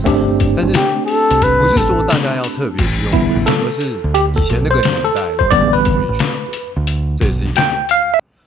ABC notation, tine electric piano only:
X:1
M:4/4
L:1/16
Q:"Swing 16ths" 1/4=88
K:Am
V:1 name="Tine electric piano"
[A,CDG]16 | z2 E2 A4 G A2 c2 A2 c | d B6 z4 z g2 f e |]
V:2 name="Tine electric piano" clef=bass
z16 | z2 [D,G,B,]2 z12 | [D,G,B,]2 z12 z2 |]